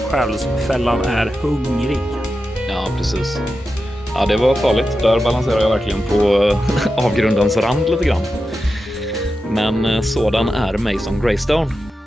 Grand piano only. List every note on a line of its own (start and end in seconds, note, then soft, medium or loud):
0.40 0.71 A#3 medium
0.40 0.71 C#4 medium
0.40 0.71 F4 medium
0.40 0.71 G4 medium
0.40 0.71 A#4 medium
0.91 1.01 C#4 medium
0.91 1.02 E4 medium
0.91 1.02 F#4 medium
0.91 1.02 G#4 medium
0.91 1.02 A#4 medium
1.64 2.09 C4 medium
1.64 2.09 D#4 soft
1.64 2.10 F4 soft
1.64 2.09 G#4 soft
1.64 2.10 C5 medium
2.12 2.23 C4 medium
2.12 2.23 D#4 medium
2.12 2.23 F4 medium
2.12 2.24 G#4 medium
2.12 2.24 C5 medium
2.85 3.16 B3 medium
2.85 3.16 D#4 soft
2.85 3.16 F#4 soft
2.85 3.16 G#4 medium
2.85 3.16 A#4 medium
3.35 3.46 B3 medium
3.35 3.46 D#4 medium
3.35 3.46 F4 medium
3.35 3.46 G#4 medium
3.35 3.46 C#5 medium
4.69 4.99 A#3 medium
4.69 4.99 F4 medium
4.69 4.99 F#4 medium
4.69 5.00 G#4 medium
4.69 5.00 C#5 medium
5.48 5.59 A#3 medium
5.48 5.59 D4 medium
5.48 5.59 F4 medium
5.48 5.59 G#4 medium
5.48 5.59 C5 medium
6.08 6.19 A3 medium
6.08 6.19 C#4 medium
6.08 6.19 E4 medium
6.08 6.20 G#4 medium
6.08 6.20 B4 medium
6.70 6.81 A3 medium
6.70 6.81 C#4 medium
6.70 6.81 E4 medium
6.70 6.81 G#4 medium
6.70 6.81 B4 medium
7.12 7.29 A3 medium
7.12 7.29 C#4 medium
7.12 7.29 E4 medium
7.12 7.29 G#4 medium
7.12 7.29 C#5 medium
8.33 8.50 A#3 medium
8.33 8.50 C#4 medium
8.33 8.50 F4 medium
8.33 8.50 G4 medium
8.33 8.50 C5 medium
9.43 9.72 A#3 medium
9.43 9.72 C4 medium
9.43 9.72 D#4 medium
9.43 9.73 G4 medium
9.74 9.85 G#3 medium
9.74 9.85 A#3 medium
9.74 9.85 E4 medium
9.74 9.85 G4 medium
10.35 10.46 G#3 medium
10.35 10.46 A#3 medium
10.35 10.46 E4 medium
10.35 10.46 G4 medium
10.97 11.07 G#3 medium
10.97 11.07 C4 medium
10.97 11.07 D#4 medium
10.97 11.07 G4 medium